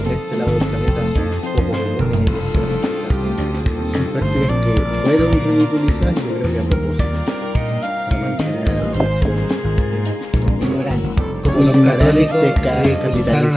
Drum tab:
CC |----------------|x---------------|----------------|----------------|
HH |x-x-x-x-x-x-----|--x-x-x-x-x-x-o-|x-x-x-x-x-x-x-o-|x-x-x-x-x-x-x-o-|
SD |---oo----o--o---|---oo----oo-o---|---oo----oo-o---|---oo-------o---|
T2 |--------------o-|----------------|----------------|----------------|
FT |---------------o|----------------|----------------|----------------|
BD |------o-o--o----|o-o---o---o-----|--o---o---oo----|o-o---o---o---o-|

CC |----------------|----------------|
HH |x-x-x-x-x-x-x-o-|x-x-x-x-x-x-x-o-|
SD |---oo----oo-o---|---oo----oo-o---|
T2 |----------------|----------------|
FT |----------------|----------------|
BD |--o---o---oo----|o-o---o---o-----|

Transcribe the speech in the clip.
en este lado del planeta son poco comunes y esperamos que se hagan más comunes. Son prácticas que fueron ridiculizadas, yo creo que a propósito, para mantener a la población. Claro, como, los, Ignorante. como los católicos ca- ridiculizaron